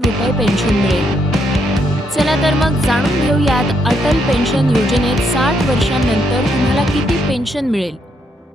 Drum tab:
CC |x---x---x---x---|x---x---x---x---|x---x---x---x---|x---x---x-------|
SD |----o-------o---|----o-------o---|----o-------o---|----o-------o---|
T2 |----------------|----------------|----------------|--------------o-|
FT |----------------|----------------|----------------|---------------o|
BD |o-----o-o-----o-|o-------o-o-----|o-----o-o-----o-|o-----o-o-------|

CC |--x-------------|
SD |o---------------|
T2 |----------------|
FT |----------------|
BD |o-o-------------|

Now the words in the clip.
रुपये पेन्शन मिळेल. चला तर मग जाणून घेऊयात अटल पेन्शन योजनेत साठ वर्षांनंतर तुम्हाला किती पेन्शन मिळेल?